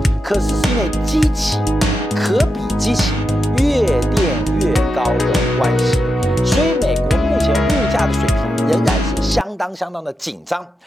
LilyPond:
<<
  \new Staff \with { instrumentName = "Soft synth lead" } { \time 4/4 \key gis \minor \tempo 4 = 102 r1 | r1 | cis''8 b'4 ais'8 b'4. dis''8 | e''2. r4 | }
  \new Staff \with { instrumentName = "Analog synth pad" } { \time 4/4 \key gis \minor << { gis'1~ | gis'1 | fis'1 | gis'1 | } \\ { <b dis'>1~ | <b dis'>1~ | <b dis'>1 | <cis' e'>1 | } >> }
  \new Staff \with { instrumentName = "Electric grand piano" } { \time 4/4 \key gis \minor r1 | r1 | <fis b dis' fis'>8. <fis b dis' gis'>8. <fis b dis' fis'>2~ <fis b dis' fis'>8 | <gis cis' e' gis'>8. <gis cis' e' ais'>8. <gis cis' e' gis'>2~ <gis cis' e' gis'>8 | }
  \new Staff \with { instrumentName = "Analog synth bass" } { \clef bass \time 4/4 \key gis \minor gis,,16 r16 gis,,8 gis,,8 gis,,8 gis,,16 gis,,16 gis,16 gis,,16 gis,16 r16 gis,8 | gis,,8 gis,,8 gis,,8 gis,,8 dis,16 dis,16 gis,,16 gis,,16 gis,,8 gis,,8 | b,,16 r16 b,,8 b,,8 b,,8 b,,16 b,,16 fis,,16 b,,16 fis,,16 r16 fis,,8 | cis,8 cis,8 cis,8 cis,8 gis,,16 ais,16 ais,16 ais,16 gis,,8 gis,,8 | }
  \new DrumStaff \with { instrumentName = "Drums" } \drummode { \time 4/4 <hh bd>8 hh16 hh16 <hh bd sn>8 hh16 hh16 <hh bd>8 hh16 hh16 <hh bd sn>8 hh16 hh16 | <hh bd>8 hh16 hh16 <hh bd sn>8 hh16 hh16 <hh bd>8 hh16 hh16 <hh bd sn>8 hh16 hh16 | <hh bd>8 hh16 hh16 <hh bd sn>8 hh16 hh16 <hh bd>8 hh16 hh16 <hh bd sn>8 hh16 hh16 | <hh bd>8 hh16 hh16 <hh bd sn>8 hh16 hh16 <hh bd>8 hh16 hh16 <hh bd sn>8 hh16 hh16 | }
>>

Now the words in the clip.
可是是因为基期。可比基期越垫越高的关系，所以美国目前物价的水平仍然是相当相当的紧张。